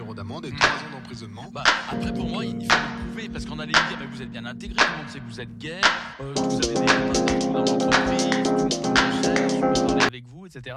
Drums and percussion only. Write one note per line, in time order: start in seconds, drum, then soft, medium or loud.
0.62 clap loud
1.67 clap loud
2.71 clap loud
3.75 clap loud
4.80 clap loud
5.84 clap loud
6.36 closed hi-hat medium
6.36 shaker soft
6.50 shaker soft
6.62 open hi-hat loud
6.62 shaker medium
6.76 closed hi-hat soft
6.76 shaker soft
6.89 clap loud
6.89 closed hi-hat medium
6.89 shaker soft
7.14 open hi-hat loud
7.14 shaker medium
7.28 finger snap medium
7.28 closed hi-hat soft
7.28 shaker soft
7.41 closed hi-hat medium
7.41 shaker soft
7.67 open hi-hat medium
7.67 shaker medium
7.80 closed hi-hat soft
7.80 shaker soft
7.93 clap loud
7.93 closed hi-hat medium
7.93 shaker soft
8.07 shaker soft
8.19 open hi-hat loud
8.19 shaker medium
8.32 finger snap medium
8.32 closed hi-hat medium
8.32 shaker soft
8.45 closed hi-hat medium
8.45 shaker soft
8.59 shaker soft
8.71 open hi-hat loud
8.71 shaker medium
8.84 closed hi-hat soft
8.84 shaker soft
8.97 clap loud
8.97 closed hi-hat medium
8.97 shaker soft
9.23 open hi-hat loud
9.23 shaker medium
9.36 finger snap medium
9.36 closed hi-hat soft
9.36 shaker soft
9.49 closed hi-hat medium
9.49 shaker soft
9.75 open hi-hat loud
9.75 shaker medium
9.89 closed hi-hat medium
9.89 shaker soft
10.02 clap loud
10.02 closed hi-hat medium
10.02 shaker soft